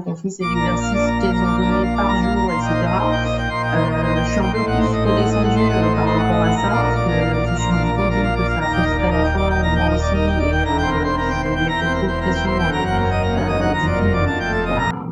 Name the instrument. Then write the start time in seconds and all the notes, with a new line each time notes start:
pipe organ
0.42 A#1 A#2 D6
0.54 A#5
0.59 D4
0.68 D5
0.81 F5
0.94 D4 D5
1.07 A#5
1.20 F5
1.32 A#5
1.44 F3 D6
1.58 A#5
1.62 D4
1.70 D5
1.83 F5
1.95 D4 D5
2.09 A#5
2.22 F5
2.35 A#5
2.48 A#1 A#2 C6
2.61 G5
2.65 D#4
2.74 C5
2.86 D#5
2.98 D#4 C5
3.12 G5
3.25 D#5
3.38 G5
3.50 A#1 A#2 C6
3.63 G5
3.68 D#4
3.77 C5
3.91 D#5
4.02 D#4 C5
4.15 G5
4.27 D#5
4.41 G5
4.54 A1 A2 C6
4.67 D#4 F#5
4.80 C5
4.93 D#5
5.05 D#4 C5
5.18 F#5
5.31 D#5
5.43 F#5
5.56 A3 C6
5.69 D#4 F#5
5.81 C5
5.93 D#5
6.06 D#4 C5
6.18 F#5
6.31 D#5
6.44 F#5
6.55 A#1 A#2 A#5
6.69 F5
6.73 D4
6.83 A#4
6.96 D5
7.08 D4 A#4
7.20 F5
7.33 D5
7.45 F5
7.58 F3 A#5
7.71 F5
7.75 D4
7.84 A#4
7.97 D5
8.10 D4 A#4
8.24 F5
8.36 D5
8.48 F5
8.61 D#1 D#2 A#5
8.73 D#4 G5
8.85 A#4
8.98 D5
9.10 D#4 A#4
9.24 G5
9.37 D5
9.50 G5
9.63 A#2 A#5
9.76 G5
9.80 D#4
9.88 A#4
10.02 D5
10.14 D#4 A#4
10.27 G5
10.39 D5
10.52 G5
10.65 E1 E2 A#5
10.78 G5
10.82 C4
10.91 A#4
11.04 C5
11.17 C4 A#4
11.30 G5
11.43 C5
11.55 G5
11.68 E1 E2 A#5
11.81 G5
11.85 C4
11.94 A#4
12.08 C5
12.21 C4 A#4
12.34 G5
12.46 C5
12.59 G5
12.72 F#1 F#2 A#5
12.86 A#3 F#5
12.99 A#4
13.11 D#5
13.22 A#3 A#4
13.36 F#5
13.48 D#5
13.56 D#4
13.61 F#5
13.74 F1 F2 A#5
13.87 D5
13.91 A#3
14.01 A#4
14.13 D5
14.26 F1 F2 A5
14.40 G5
14.44 A3
14.52 A4
14.65 D#5
14.79 A#1 A#2 A#5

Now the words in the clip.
qu'on finisse ces exercices qu'elles ont donnés par jour, etc. Euh, je suis un peu plus redescendue euh, par rapport à ça, parce que je me suis rendu compte d'une que ça fausserait l'enfant, moi aussi, et euh, je mettais trop de pression. du coup, bah,